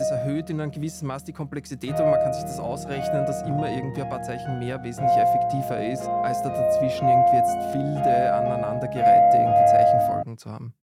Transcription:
Already playing: D#2 F#3 A#3 D#4 F4 D#5 F5
1.87 D#1 D#2 F#4 A#4 D#5
2.40 F#3
2.85 G#5
2.91 A#3 C#4 C#5 D#5 F#5
3.43 A#2
3.58 A#5
3.94 A#3 C#4 G#5
4.45 F#3 F#5
4.97 A#1 C5 C#5 F5
5.49 G#3
5.97 A#3 C4 F4 G#4
6.01 C5
6.48 F2 D#5
6.94 A#3 C4 C5
6.98 C#5 F5
7.47 G#3 F#5
7.95 C#2 D#5 F5 G#5
8.45 G#3 G#5
8.95 B3 D#4 B4 C#5 F5
9.46 G#2 D#5 F5 G#5
9.97 B3 D#4

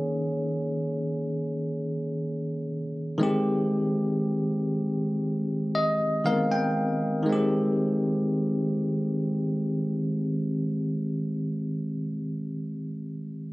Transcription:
Already playing: D#3 A#3 C#4 G#4 C#5
3.18 D#3 G#3 C4
3.23 G4
5.75 D#5
6.24 D#3 G#3 B3 A#4 F5
6.33 C4
6.52 G5
7.22 D#3 G#3
7.29 C4 G4

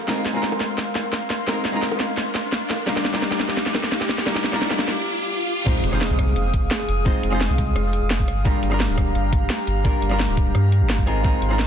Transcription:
Already playing: G#1 A#4 F5 C6, riser
0.07 G#3 C4 D#4 F4 A#4, snare, closed hi-hat, high bongo
0.25 G#1, snare, closed hi-hat
0.33 G#3 C4 D#4 F4 A#4
0.43 snare, closed hi-hat
0.52 D#1, high bongo
0.60 snare, closed hi-hat, high bongo
0.78 G#1, snare, closed hi-hat
0.95 snare, closed hi-hat, high bongo
1.04 G#1
1.13 snare, closed hi-hat
1.30 G#1, snare, closed hi-hat
1.47 G#3 C4 D#4 F4 A#4, snare, closed hi-hat, high bongo
1.65 G#1, snare, closed hi-hat
1.72 G#3 C4 D#4 F4 A#4
1.83 snare, closed hi-hat
1.92 D#1, high bongo
2.00 snare, closed hi-hat
2.17 G#1, snare, closed hi-hat
2.35 snare, closed hi-hat
2.44 G#1
2.52 snare, closed hi-hat
2.70 G4 D6, snare, closed hi-hat, high bongo
2.86 G3 D4 D#4 F4 A#4, snare, closed hi-hat, high bongo
2.96 snare
3.05 snare, closed hi-hat
3.12 G3 D4 D#4 F4 A#4, snare
3.22 snare, closed hi-hat
3.31 A#1, snare, high bongo
3.39 snare, closed hi-hat, high bongo
3.49 snare
3.57 snare, closed hi-hat
3.66 snare
3.75 snare, closed hi-hat, high bongo
3.84 snare
3.92 snare, closed hi-hat
4.01 snare
4.09 snare, closed hi-hat
4.18 snare
4.26 G3 D4 D#4 F4 A#4, snare, closed hi-hat, high bongo
4.36 snare
4.44 snare, closed hi-hat
4.51 G3 D4 D#4 F4, snare
4.55 A#4
4.62 snare, closed hi-hat
4.70 snare, high bongo
4.79 snare, closed hi-hat, high bongo
4.88 snare
5.65 G#3 C4 D#4 F4 G#4 C5 F5 D#6, kick, closed hi-hat, crash, impact
5.84 F1, closed hi-hat, tambourine
5.91 G#3 C4 D#4 F4 C5, cross-stick, tambourine
6.01 snare, closed hi-hat, tambourine
6.10 C2
6.19 kick, cross-stick, closed hi-hat, tambourine
6.28 tambourine
6.36 F1, closed hi-hat
6.54 kick, closed hi-hat, tambourine
6.63 F1
6.71 snare, closed hi-hat
6.88 F1, closed hi-hat, tambourine
7.05 G#3 C4 D#4 F4 C5, kick, closed hi-hat
7.23 F1, closed hi-hat, tambourine
7.30 G#3 C4 D#4 F4 C5, cross-stick, tambourine
7.41 snare, closed hi-hat, tambourine
7.50 C2
7.58 kick, closed hi-hat, tambourine
7.67 tambourine
7.76 F1, cross-stick, closed hi-hat
7.93 closed hi-hat, tambourine
8.02 F1
8.10 snare, closed hi-hat
8.20 kick
8.28 G1, cross-stick, closed hi-hat, tambourine
8.44 G3 A#3 D4 F4 G4 A#4 A#5, kick, closed hi-hat
8.63 G1, closed hi-hat, tambourine
8.70 G3 A#3 D4 F4 A#4, cross-stick, tambourine
8.80 snare, closed hi-hat, tambourine
8.89 D1
8.98 kick, cross-stick, closed hi-hat, tambourine
9.07 tambourine
9.15 G1, closed hi-hat
9.33 kick, closed hi-hat, tambourine
9.42 G1
9.50 snare, closed hi-hat
9.67 G1, closed hi-hat, tambourine
9.84 G3 A#3 D4 F4 A#4, kick, closed hi-hat
10.02 G1, closed hi-hat, tambourine
10.09 G3 A#3 D4 F4 A#4, cross-stick, tambourine
10.20 snare, closed hi-hat, tambourine
10.29 D1
10.37 kick, closed hi-hat, tambourine
10.46 tambourine
10.55 G2, cross-stick, closed hi-hat
10.72 closed hi-hat, tambourine
10.81 G1
10.90 snare, closed hi-hat
10.99 kick
11.06 G#1 G#3 C4 D#4 F4 A#4 F5 C6, cross-stick, closed hi-hat, tambourine
11.23 G#3 C4 D#4 F4 A#4, kick, closed hi-hat
11.42 G#1, closed hi-hat, tambourine
11.49 G#3 C4 D#4 F4, cross-stick, tambourine
11.53 A#4
11.59 snare, closed hi-hat, tambourine

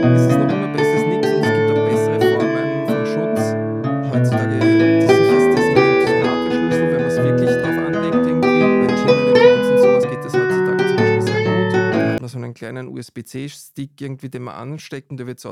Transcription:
Already playing: E2 E3 A3 C#4 E4
0.03 B2
0.29 C#3
0.49 D3 A3 D4
0.78 A4
0.97 A3
1.23 G4
1.43 A2 A4
1.76 D4
1.93 A3
2.21 F#4
2.40 D3 E4
2.88 A3 D4
3.36 A2
3.84 C#3
4.13 B2
4.32 A2 A3
4.61 E4
4.79 E3 C#4
5.09 G4
5.29 E2
5.57 A4
5.75 E3 G4
6.07 A4
6.22 E2 G#4
6.50 B3
6.71 E3
6.99 B3
7.17 B2
7.47 B3
7.64 E3
7.93 G#3
8.12 E2 B3
8.43 G4
8.61 G#3
8.89 G#4
9.07 E2 B4
9.35 B4
9.55 G#3
9.83 G4
10.03 D3
10.34 F#4
10.49 F#3
10.79 G4
10.98 A2 A4
11.27 A4
11.45 F#3
11.74 F#4
11.92 A2 E3 A3 C#4 E4

